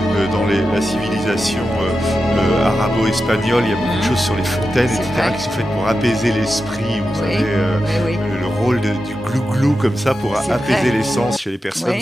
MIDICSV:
0, 0, Header, 1, 9, 480
1, 0, Start_track
1, 0, Key_signature, 4, "minor"
1, 0, Tempo, 1025641
1, 649, Time_signature, 4, 2, 24, 8
1, 2099, Tempo, 1086957
1, 2579, Tempo, 1123596
1, 4499, Tempo, 1077199
1, 5077, End_track
2, 0, Start_track
2, 0, Title_t, "Violin section"
2, 0, Program_c, 0, 48
2, 0, Note_on_c, 0, 75, 60
2, 172, Note_on_c, 0, 73, 50
2, 175, Note_off_c, 0, 75, 0
2, 401, Note_on_c, 0, 75, 51
2, 410, Note_off_c, 0, 73, 0
2, 608, Note_off_c, 0, 75, 0
2, 617, Note_on_c, 0, 78, 44
2, 643, Note_on_c, 0, 76, 63
2, 649, Note_off_c, 0, 78, 0
2, 1366, Note_on_c, 0, 83, 59
2, 1368, Note_off_c, 0, 76, 0
2, 1610, Note_off_c, 0, 83, 0
2, 1616, Note_on_c, 0, 81, 49
2, 1855, Note_off_c, 0, 81, 0
2, 1862, Note_on_c, 0, 80, 45
2, 2094, Note_on_c, 0, 78, 43
2, 2101, Note_off_c, 0, 80, 0
2, 2323, Note_on_c, 0, 76, 39
2, 2326, Note_off_c, 0, 78, 0
2, 2567, Note_off_c, 0, 76, 0
2, 2573, Note_on_c, 0, 76, 44
2, 3050, Note_off_c, 0, 76, 0
2, 3059, Note_on_c, 0, 75, 38
2, 4023, Note_off_c, 0, 75, 0
2, 4499, Note_on_c, 0, 80, 51
2, 4724, Note_off_c, 0, 80, 0
2, 4746, Note_on_c, 0, 81, 45
2, 4978, Note_on_c, 0, 80, 51
2, 4984, Note_off_c, 0, 81, 0
2, 5077, Note_off_c, 0, 80, 0
2, 5077, End_track
3, 0, Start_track
3, 0, Title_t, "Violin section"
3, 0, Program_c, 1, 48
3, 0, Note_on_c, 1, 66, 44
3, 0, Note_on_c, 1, 69, 43
3, 631, Note_off_c, 1, 66, 0
3, 631, Note_off_c, 1, 69, 0
3, 650, Note_on_c, 1, 73, 49
3, 651, Note_on_c, 1, 68, 47
3, 1594, Note_off_c, 1, 73, 0
3, 1595, Note_off_c, 1, 68, 0
3, 1612, Note_on_c, 1, 69, 40
3, 1615, Note_on_c, 1, 75, 38
3, 2090, Note_off_c, 1, 75, 0
3, 2091, Note_off_c, 1, 69, 0
3, 2096, Note_on_c, 1, 75, 36
3, 2097, Note_on_c, 1, 69, 39
3, 2567, Note_off_c, 1, 75, 0
3, 2568, Note_off_c, 1, 69, 0
3, 2575, Note_on_c, 1, 68, 34
3, 2580, Note_on_c, 1, 73, 33
3, 3048, Note_off_c, 1, 68, 0
3, 3048, Note_off_c, 1, 73, 0
3, 3053, Note_on_c, 1, 68, 28
3, 3053, Note_on_c, 1, 73, 31
3, 3534, Note_off_c, 1, 68, 0
3, 3534, Note_off_c, 1, 73, 0
3, 3550, Note_on_c, 1, 72, 31
3, 3554, Note_on_c, 1, 68, 33
3, 4396, Note_off_c, 1, 68, 0
3, 4411, Note_off_c, 1, 72, 0
3, 4505, Note_on_c, 1, 68, 38
3, 4508, Note_on_c, 1, 73, 36
3, 5077, Note_off_c, 1, 68, 0
3, 5077, Note_off_c, 1, 73, 0
3, 5077, End_track
4, 0, Start_track
4, 0, Title_t, "Viola section"
4, 0, Program_c, 2, 48
4, 0, Note_on_c, 2, 57, 49
4, 0, Note_on_c, 2, 63, 48
4, 632, Note_off_c, 2, 57, 0
4, 633, Note_off_c, 2, 63, 0
4, 647, Note_on_c, 2, 56, 49
4, 648, Note_on_c, 2, 64, 49
4, 1593, Note_off_c, 2, 56, 0
4, 1593, Note_off_c, 2, 64, 0
4, 1606, Note_on_c, 2, 63, 37
4, 1608, Note_on_c, 2, 51, 37
4, 2088, Note_off_c, 2, 51, 0
4, 2091, Note_off_c, 2, 63, 0
4, 2093, Note_on_c, 2, 51, 39
4, 2097, Note_on_c, 2, 63, 38
4, 2566, Note_off_c, 2, 51, 0
4, 2568, Note_off_c, 2, 63, 0
4, 2573, Note_on_c, 2, 63, 34
4, 2575, Note_on_c, 2, 56, 33
4, 3050, Note_off_c, 2, 63, 0
4, 3051, Note_off_c, 2, 56, 0
4, 3063, Note_on_c, 2, 63, 31
4, 3064, Note_on_c, 2, 56, 31
4, 3539, Note_off_c, 2, 63, 0
4, 3540, Note_off_c, 2, 56, 0
4, 3551, Note_on_c, 2, 56, 31
4, 3551, Note_on_c, 2, 63, 30
4, 4394, Note_off_c, 2, 56, 0
4, 4395, Note_off_c, 2, 63, 0
4, 4498, Note_on_c, 2, 56, 36
4, 4499, Note_on_c, 2, 61, 36
4, 5077, Note_off_c, 2, 56, 0
4, 5077, Note_off_c, 2, 61, 0
4, 5077, End_track
5, 0, Start_track
5, 0, Title_t, "French horn section"
5, 0, Program_c, 3, 60
5, 0, Note_on_c, 3, 57, 43
5, 0, Note_on_c, 3, 63, 42
5, 562, Note_off_c, 3, 57, 0
5, 562, Note_off_c, 3, 63, 0
5, 642, Note_on_c, 3, 56, 44
5, 644, Note_on_c, 3, 61, 45
5, 1590, Note_off_c, 3, 56, 0
5, 1608, Note_on_c, 3, 57, 35
5, 1610, Note_off_c, 3, 61, 0
5, 1613, Note_on_c, 3, 63, 33
5, 2085, Note_off_c, 3, 57, 0
5, 2088, Note_off_c, 3, 63, 0
5, 2090, Note_on_c, 3, 57, 32
5, 2093, Note_on_c, 3, 63, 30
5, 2565, Note_off_c, 3, 57, 0
5, 2565, Note_on_c, 3, 61, 32
5, 2566, Note_off_c, 3, 63, 0
5, 2566, Note_on_c, 3, 56, 31
5, 3056, Note_off_c, 3, 56, 0
5, 3056, Note_off_c, 3, 61, 0
5, 3061, Note_on_c, 3, 56, 31
5, 3061, Note_on_c, 3, 61, 32
5, 3538, Note_off_c, 3, 56, 0
5, 3538, Note_off_c, 3, 61, 0
5, 3543, Note_on_c, 3, 60, 29
5, 3552, Note_on_c, 3, 56, 27
5, 4338, Note_off_c, 3, 60, 0
5, 4342, Note_off_c, 3, 56, 0
5, 4485, Note_on_c, 3, 56, 35
5, 4488, Note_on_c, 3, 61, 34
5, 5077, Note_off_c, 3, 56, 0
5, 5077, Note_off_c, 3, 61, 0
5, 5077, End_track
6, 0, Start_track
6, 0, Title_t, "Timpani"
6, 0, Program_c, 4, 47
6, 2570, Note_on_c, 4, 44, 40
6, 3284, Note_off_c, 4, 44, 0
6, 5077, End_track
7, 0, Start_track
7, 0, Title_t, "Cello section"
7, 0, Program_c, 5, 48
7, 0, Note_on_c, 5, 42, 41
7, 645, Note_on_c, 5, 40, 46
7, 648, Note_off_c, 5, 42, 0
7, 1592, Note_off_c, 5, 40, 0
7, 1611, Note_on_c, 5, 42, 40
7, 2574, Note_on_c, 5, 44, 32
7, 2577, Note_off_c, 5, 42, 0
7, 4392, Note_off_c, 5, 44, 0
7, 4499, Note_on_c, 5, 49, 40
7, 5077, Note_off_c, 5, 49, 0
7, 5077, End_track
8, 0, Start_track
8, 0, Title_t, "Double bass section"
8, 0, Program_c, 6, 48
8, 0, Note_on_c, 6, 30, 40
8, 645, Note_off_c, 6, 30, 0
8, 645, Note_on_c, 6, 28, 46
8, 1592, Note_off_c, 6, 28, 0
8, 1605, Note_on_c, 6, 30, 41
8, 2572, Note_on_c, 6, 32, 36
8, 2574, Note_off_c, 6, 30, 0
8, 4390, Note_off_c, 6, 32, 0
8, 4498, Note_on_c, 6, 37, 38
8, 5077, Note_off_c, 6, 37, 0
8, 5077, End_track
9, 0, Start_track
9, 0, Title_t, "Drums"
9, 4499, Note_on_c, 9, 81, 27
9, 4544, Note_off_c, 9, 81, 0
9, 5077, End_track
0, 0, End_of_file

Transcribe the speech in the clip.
dans les- la civilisation euh, euh, arabo-espagnole, il y a beaucoup Mhm. de choses sur les fontaines, etc., vrai. qui sont faites pour apaiser l'esprit. Vous Oui. savez. euh, Oui, oui. le, le rôle de- du glou-glou comme ça pour apaiser les sens chez les personnes